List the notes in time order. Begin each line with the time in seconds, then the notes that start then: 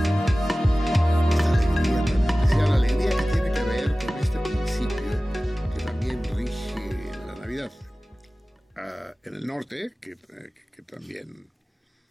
Already playing: D#3 G3 A#3 D#4 F4 G4 D#5
0.05 G2, closed hi-hat
0.27 kick, closed hi-hat, claves
0.50 cross-stick, closed hi-hat
0.64 kick
0.87 closed hi-hat
0.92 D#2 G3 D#4 F4, closed hi-hat
1.27 G3
1.31 D#4, closed hi-hat
1.35 G4, cross-stick, closed hi-hat
1.54 kick, claves
1.62 closed hi-hat
1.76 claves
1.83 A#1, closed hi-hat
2.07 A#1, kick, closed hi-hat
2.29 cross-stick, closed hi-hat
2.43 kick
2.49 G2 G3 D#4 F4, cross-stick
2.66 closed hi-hat
2.72 G#1 D#3 G#3 B3 F#4 B4 D#5, kick
2.89 closed hi-hat
3.06 G#3 F#4
3.11 C#5, closed hi-hat
3.19 cross-stick
3.33 kick, closed hi-hat, claves
3.55 B4, closed hi-hat, claves
3.64 B1
3.78 closed hi-hat
3.86 kick, claves
4.00 closed hi-hat
4.08 cross-stick
4.23 kick, closed hi-hat
4.45 F#4, closed hi-hat
4.51 G#1 G#3 F#4
4.55 B4
4.68 closed hi-hat
4.86 G#3 F#4
4.90 G#4 C#5, closed hi-hat
4.98 cross-stick
5.12 kick, closed hi-hat, claves
5.35 F#4, closed hi-hat, claves
5.43 G#1 F#4
5.57 closed hi-hat
5.65 D#2, kick
5.79 closed hi-hat
5.88 cross-stick
6.02 kick, closed hi-hat
6.10 B1, cross-stick
6.24 F#1, closed hi-hat
6.30 G#1 G#3 F#4 G#4 B4, kick
6.46 closed hi-hat
6.65 G#3 F#4, closed hi-hat
6.73 C#5
6.77 cross-stick
6.91 kick, closed hi-hat, claves
7.13 closed hi-hat, claves
7.22 B1
7.36 closed hi-hat
7.44 kick, claves
7.58 closed hi-hat
7.66 cross-stick
7.81 kick, closed hi-hat
8.03 closed hi-hat
8.09 G#1 G#3 F#4 B4
8.25 closed hi-hat
8.43 G#3
8.48 F#4, closed hi-hat
8.52 C#5
8.56 cross-stick
8.70 kick, closed hi-hat, claves
8.92 closed hi-hat, claves
9.01 G#1
9.15 closed hi-hat
9.23 D#2, kick
9.37 closed hi-hat
9.45 C#2, cross-stick
9.60 kick, closed hi-hat
9.68 cross-stick
9.82 closed hi-hat